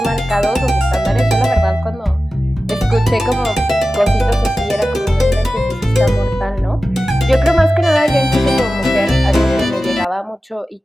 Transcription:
<<
  \new Staff \with { instrumentName = "Fiddle" } { \time 4/4 \key c \major \tempo 4 = 239 r1 | r1 | r1 | r1 |
r1 | r1 | r1 | r2. d''8 e''8 |
g''4. g''8 e''4 e''4 | d''4 c''8 c''8 d''8 c''8 d''8 e''8 | }
  \new Staff \with { instrumentName = "Steel-string acoustic guitar" } { \time 4/4 \key c \major << { a''8 f''8 e''8 g''8 a''8 g''8 f''8 e''8 | des''8 e''8 g''8 e''4. r4 | r2 r8 d''8 fis''8 a''8 | b''8 a''8 g''8 f''8 g''8 e''8 d''8 f''8 |
g''8 b'8 d''8 g''8 f''8 d''8 b'8 g'8 | a'8 c''8 d''8 b'8 c''8 f'8 a'8 c''8 | b'4. r2 fis''8 | g''8 f''8 e''8 e''4. r4 |
r4 <e g c' e'>4 r4 <e g c' e'>8 <c' e'>8 | r4 <e g c' e'>4 r2 | } \\ { r1 | r1 | r1 | r1 |
r1 | r1 | r1 | r1 |
c2 g,2 | c2 b,4 a,4 | } >> }
  \new Staff \with { instrumentName = "Upright bass" } { \clef bass \time 4/4 \key c \major f,,2 c,2 | a,,2 e,2 | d,4 c,4 b,,4 a,,4 | g,,2 d,2 |
g,,2 d,2 | f,,2 b,,4 a,,4 | g,,4 g,,4 a,,4 b,,4 | c,2 g,2 |
c,2 g,,2 | c,2 g,,2 | }
>>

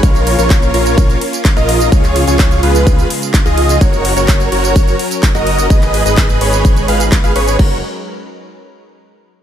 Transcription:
<<
  \new Staff \with { instrumentName = "Analog synth lead" } { \time 4/4 \key fis \major \tempo 4 = 127 cis''8. cis''8. cis''4 r8. dis''8. | cis''8. cis''8. b'4 r8. dis''8. | cis''8. cis''8. cis''4 r8. dis''8. | dis''8. dis''8. cis''4 eis''16 r8 eis''16 cis''8 |
cis''8 r2. r8 | }
  \new Staff \with { instrumentName = "Supersaw synth" } { \time 4/4 \key fis \major <eis' ais' cis''>8. <eis' ais' cis''>8. <eis' ais' cis''>4 r8. <eis' ais' dis''>8. | r8. <eis' gis' cis''>8. <eis' gis' b'>4 r8. <eis' gis' dis''>8. | <fis' ais' cis''>8. <fis' ais' cis''>8. <fis' ais' cis''>4 r8. <fis' ais' dis''>8. | b'8. <gis' b' dis''>8. <gis' b' cis''>4 <gis' b' eis''>16 r8 <gis' b' eis''>16 <gis' b' cis''>8 |
<fis' ais' cis''>8 r2. r8 | }
  \new Staff \with { instrumentName = "Analog synth pad" } { \time 4/4 \key fis \major << { eis'1~ | eis'1 | ais'1 | b'1 |
<fis cis' ais'>8 r2. r8 | } \\ { <ais cis'>1 | <cis gis>1 | <fis cis'>1 | <gis dis'>1 |
r1 | } >> }
  \new Staff \with { instrumentName = "Detuned saw bass" } { \clef bass \time 4/4 \key fis \major ais,,8. ais,,8. ais,,4 r8. ais,,8. | cis,8. cis,8. cis,4 r8. cis,8. | fis,,8. fis,,8. fis,,4 r8. fis,,8. | gis,,8. gis,,8. gis,,4 gis,,8. gis,,16 gis,,8 |
fis,,8 r2. r8 | }
  \new DrumStaff \with { instrumentName = "Drums" } \drummode { \time 4/4 <hh bd cymr tamb>16 <hh tamb>16 <hho cymr>16 <hh tamb>16 <hc hh bd cymr tamb>16 <hh tamb>16 <hho cymr>16 <hh tamb>16 <hh bd cymr tamb>16 <hh tamb>16 <hho cymr>16 <hh tamb>16 <hc hh bd cymr tamb>16 <hh tamb>16 <hho cymr>16 <hh tamb>16 | <hh bd cymr tamb>16 <hc hh tamb>16 <hho cymr>16 <hh tamb>16 <hc hh bd cymr tamb>16 <hh tamb>16 <hho cymr>16 <hh tamb>16 <hh bd cymr tamb>16 <hh tamb>16 <hho cymr>16 <hh tamb>16 <hc hh bd cymr tamb>16 <hh tamb>16 <hho cymr>16 <hh tamb>16 | <hh bd cymr tamb>16 <hh tamb>16 <hho cymr>16 <hh tamb>16 <hc hh bd cymr tamb>16 <hh tamb>16 <hho cymr>16 <hh tamb>16 <hh bd cymr tamb>16 <hh tamb>16 <hho cymr>16 <hh tamb>16 <hc hh bd cymr tamb>16 <hh tamb>16 <hho cymr>16 <hh tamb>16 | <hh bd cymr tamb>16 <hc hh tamb>16 <hho cymr>16 <hh tamb>16 <hc hh bd cymr tamb>16 <hh tamb>16 <hho cymr>16 <hh tamb>16 <hh bd cymr tamb>16 <hh tamb>16 <hho cymr>16 <hh tamb>16 <hc hh bd cymr tamb>16 <hh tamb>16 <hho cymr>16 <hh tamb>16 |
<cymc bd>4 r4 r4 r4 | }
>>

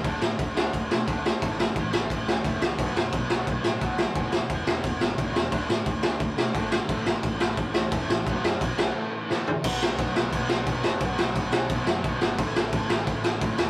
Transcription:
<<
  \new Staff \with { instrumentName = "Distorted electric guitar" } { \clef bass \time 4/4 \key a \lydian \tempo 4 = 175 <d a d'>8 <d a>8 <d a>8 <d a d'>8 <d a>8 <d a>8 <d a d'>8 <d a>8 | <a, e a>8 <a, e>8 <a, e>8 <a, e a>8 <a, e>8 <a, e>8 <a, e a>8 <a, e>8 | <b, fis b>8 <b, fis>8 <b, fis>8 <b, fis b>8 <b, fis>8 <b, fis>8 <b, fis b>8 <b, fis>8 | <e, b, e>8 <e, b,>8 <e, b,>8 <e, b, e>8 <e, b,>8 <e, b,>8 <e, b, e>8 <e, b,>8 |
<d a d'>8 <d a>8 <d a>8 <d a d'>8 <d a>8 <d a>8 <d a d'>8 <d a>8 | <a, e a>8 <a, e>8 <a, e>8 <a, e a>8 <a, e>8 <a, e>8 <a, e a>8 <a, e>8 | <b, fis b>8 <b, fis>8 <b, fis>8 <b, fis b>8 <a, e a>8 <a, e>8 <a, e a>8 <a, e>8 | <b, fis b>4 <b, fis b>8 <b, fis b>8 <b, fis b>4 <b, fis b>8 <b, fis b>8 |
<b, fis b>4 <b, fis b>8 <b, fis b>8 <b, fis b>4 <b, fis b>8 <b, fis b>8 | <a, e a>4 <a, e a>8 <a, e a>8 <a, e a>4 <a, e a>8 <a, e a>8 | }
  \new Staff \with { instrumentName = "Distorted electric guitar" } { \clef bass \time 4/4 \key a \lydian <d a d'>1 | <a, e a>1 | <b, fis b>1 | <e, b, e>1 |
<d a d'>1 | <a, e a>1 | <b, fis b>2 <a, e a>2 | <b, fis b>1 |
<b, fis b>1 | <a, e a>1 | }
  \new Staff \with { instrumentName = "Overdriven electric guitar" } { \clef bass \time 4/4 \key a \lydian <d a d'>8 <d a>8 <d a>8 <d a d'>8 <d a>8 <d a>8 <d a d'>8 <d a>8 | <a, e a>8 <a, e>8 <a, e>8 <a, e a>8 <a, e>8 <a, e>8 <a, e a>8 <a, e>8 | <b, fis b>8 <b, fis>8 <b, fis>8 <b, fis b>8 <b, fis>8 <b, fis>8 <b, fis b>8 <b, fis>8 | <e, b, e>8 <e, b,>8 <e, b,>8 <e, b, e>8 <e, b,>8 <e, b,>8 <e, b, e>8 <e, b,>8 |
<d a d'>8 <d a>8 <d a>8 <d a d'>8 <d a>8 <d a>8 <d a d'>8 <d a>8 | <a, e a>8 <a, e>8 <a, e>8 <a, e a>8 <a, e>8 <a, e>8 <a, e a>8 <a, e>8 | <b, fis b>8 <b, fis>8 <b, fis>8 <b, fis b>8 <a, e a>8 <a, e>8 <a, e a>8 <a, e>8 | <b, fis b>4 <b, fis b>8 <b, fis b>8 <b, fis b>4 <b, fis b>8 <b, fis b>8 |
<b, fis b>4 <b, fis b>8 <b, fis b>8 <b, fis b>4 <b, fis b>8 <b, fis b>8 | <a, e a>4 <a, e a>8 <a, e a>8 <a, e a>4 <a, e a>8 <a, e a>8 | }
  \new Staff \with { instrumentName = "Picked electric bass" } { \clef bass \time 4/4 \key a \lydian d,8 a,8 d,8 d,8 d,8 b,8 d,4 | a,,4 a,,8 a,,8 a,,8 cis,8 e,,8 cis,8 | b,,8 fis,8 b,,8 b,,8 b,,8 a,8 b,,4 | e,,4 e,,8 e,,8 e,,8 gis,,8 b,,8 e,,8 |
d,8 a,8 d,8 d,8 d,8 b,8 gis,,4 | a,,4 a,,8 a,,8 a,,8 cis,8 e,,8 a,,8 | b,,8 fis,8 b,,8 b,,8 r2 | b,,4 b,,8 b,,8 b,,4 b,,8 fis,,8 |
b,,8 b,,8 b,,8 b,,8 b,,8 fis,8 b,,8 gis,,8 | a,,4 a,,8 a,,8 a,,4 a,,8 e,,8 | }
  \new DrumStaff \with { instrumentName = "Drums" } \drummode { \time 4/4 <cymc bd>8 sn8 <cymc bd>8 sn8 <cymc bd>8 sn8 <cymc bd>8 sn8 | <cymc bd>8 sn8 <cymc bd>8 sn8 <cymc bd>8 sn8 <cymc bd>8 sn8 | <cymc bd>8 sn8 <cymc bd>8 sn8 <cymc bd>8 sn8 <cymc bd>8 sn8 | <cymc bd>8 sn8 <cymc bd>8 sn8 <cymc bd>8 sn8 <cymc bd>8 sn8 |
<cymc bd>8 sn8 <cymc bd>8 sn8 <cymc bd>8 sn8 <cymc bd>8 sn8 | <cymc bd>8 sn8 <cymc bd>8 sn8 <cymc bd>8 sn8 <cymc bd>8 sn8 | <cymc bd>8 sn8 <cymc bd>8 sn8 r4 sn8 tomfh8 | <cymc bd>8 sn8 <cymc bd>8 sn8 <cymc bd>8 sn8 <cymc bd>8 sn8 |
<cymc bd>8 sn8 <cymc bd>8 sn8 <cymc bd>8 sn8 <cymc bd>8 sn8 | <cymc bd>8 sn8 <cymc bd>8 sn8 <cymc bd>8 sn8 <cymc bd>8 sn8 | }
>>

